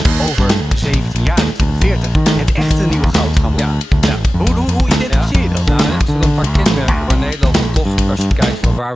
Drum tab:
CC |x---------------|----------------|----------------|----------------|
RD |--x-x-x-x-x-x-x-|x-x-x-x-x-x-x-x-|x-x-x-x-x-x-x-x-|x-x-x-x-x-x-x-x-|
SD |---oo--o----o---|----o--o----o---|----o-------o---|----o-------o---|
BD |o--o--o-o--o--o-|o--o--o-o--o--o-|---o--o-o--o--o-|o--o--o-o--o--o-|

CC |----------------|
RD |x-x-x-x-x-x-x-x-|
SD |---oo-------o---|
BD |o--o--o-o--o--o-|